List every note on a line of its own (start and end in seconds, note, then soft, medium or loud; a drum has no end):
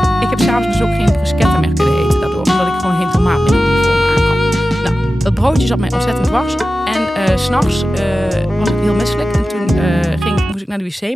0.00 0.40 G#1 medium
0.00 0.38 G3 medium
0.00 0.37 G#3 medium
0.00 0.39 B3 medium
0.00 0.39 D#4 medium
0.00 0.36 F#4 loud
0.00 0.40 F5 medium
0.00 kick medium
0.04 closed hi-hat medium
0.38 0.70 A#1 medium
0.38 1.42 G#3 medium
0.38 1.41 A#3 medium
0.38 1.42 C4 medium
0.38 1.43 D4 medium
0.38 1.43 F4 medium
0.38 snare loud
0.38 closed hi-hat medium
0.42 1.12 F4 loud
0.73 1.09 G#1 loud
0.73 closed hi-hat soft
1.07 1.39 D2 medium
1.07 1.43 D4 medium
1.07 kick medium
1.07 closed hi-hat soft
1.40 2.11 D#2 loud
1.40 3.44 F#3 medium
1.40 3.45 A#3 medium
1.40 3.46 C#4 medium
1.40 kick loud
1.40 closed hi-hat medium
1.45 3.46 D#4 medium
1.45 1.60 F#4 loud
1.45 3.47 F#4 medium
1.77 2.43 G#4 loud
1.77 closed hi-hat medium
2.10 3.10 C#2 loud
2.10 kick medium
2.10 closed hi-hat medium
2.45 2.79 F#4 loud
2.45 snare loud
2.45 closed hi-hat medium
2.80 3.19 F#4 loud
2.80 closed hi-hat soft
3.13 3.46 E1 medium
3.13 kick medium
3.13 closed hi-hat soft
3.18 3.54 G#4 loud
3.47 4.14 F#1 loud
3.47 5.51 G#3 medium
3.47 5.51 A#3 medium
3.47 5.52 C#4 medium
3.47 kick loud
3.47 closed hi-hat medium
3.52 5.53 E4 medium
3.52 5.54 F#4 medium
3.52 5.23 A#4 loud
3.84 closed hi-hat medium
4.17 4.83 G#1 loud
4.17 kick medium
4.17 closed hi-hat medium
4.52 snare medium
4.52 closed hi-hat medium
4.71 snare medium
4.87 5.18 A#1 medium
4.87 closed hi-hat soft
4.87 high tom medium
5.04 mid tom medium
5.21 5.53 A#1 medium
5.21 closed hi-hat soft
5.21 mid tom loud
5.38 floor tom medium
5.53 6.25 B1 loud
5.53 7.58 B3 medium
5.53 7.59 C#4 medium
5.53 7.57 A#4 medium
5.53 kick medium
5.53 closed hi-hat medium
5.58 7.60 D#4 medium
5.58 7.61 F#4 medium
5.90 6.29 B3 medium
5.90 closed hi-hat soft
6.24 7.24 C#2 medium
6.24 6.62 D#4 medium
6.24 kick medium
6.24 closed hi-hat soft
6.59 6.94 F#4 loud
6.59 cross-stick medium
6.59 closed hi-hat medium
6.93 7.32 D#4 medium
6.93 closed hi-hat soft
7.27 7.59 F#1 medium
7.27 7.65 B3 medium
7.27 kick medium
7.27 closed hi-hat soft
7.62 8.28 F1 loud
7.62 8.66 F3 medium
7.62 8.64 G#3 medium
7.62 8.00 G#3 medium
7.62 8.66 B3 soft
7.62 8.67 D#4 soft
7.62 8.67 F4 medium
7.62 kick medium
7.62 closed hi-hat medium
7.97 8.35 D#3 medium
7.97 closed hi-hat medium
8.31 8.63 G#1 medium
8.31 8.51 F3 medium
8.31 closed hi-hat soft
8.50 10.22 G#3 medium
8.65 9.32 A#1 medium
8.65 9.69 G#3 medium
8.65 9.67 A#3 soft
8.65 9.70 C4 medium
8.65 9.70 D4 medium
8.65 9.71 F4 medium
8.65 cross-stick medium
8.65 closed hi-hat medium
9.00 closed hi-hat soft
9.34 kick medium
9.34 closed hi-hat soft
9.67 10.38 D#2 loud
9.67 10.52 F#3 medium
9.67 10.52 A#3 medium
9.67 10.52 C#4 medium
9.67 kick medium
9.67 closed hi-hat medium
9.72 10.52 D#4 medium
9.72 10.52 F#4 medium
10.04 closed hi-hat soft
10.22 10.38 G#4 medium
10.37 10.52 F#2 medium
10.37 10.52 F#4 medium
10.37 kick medium
10.37 closed hi-hat soft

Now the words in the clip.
Ik heb s'avonds dus ook geen bruschetta meer kunnen eten daardoor. Omdat ik gewoon geen tomaat meer in die vorm aan kan. Nou, dat broodje zat mij ontzettend dwars. En s s'nachts eh was ik heel misselijk. En toen eh, ging ik, moest ik naar de wc.